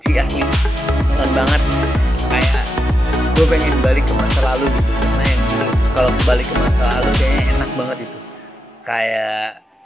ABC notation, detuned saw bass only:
X:1
M:4/4
L:1/16
Q:1/4=127
K:C#m
V:1 name="Detuned saw bass" clef=bass
C,,3 C,, z3 C,,3 C,,3 C,,3 | B,,,3 B,,, z3 B,,,3 B,,,3 B,,,3 | A,,,3 A,,, z3 A,,,3 A,,,3 A,,3 | F,,,3 F,,, z3 F,,,4 F,,,2 F,,, C,,2 |
z16 |]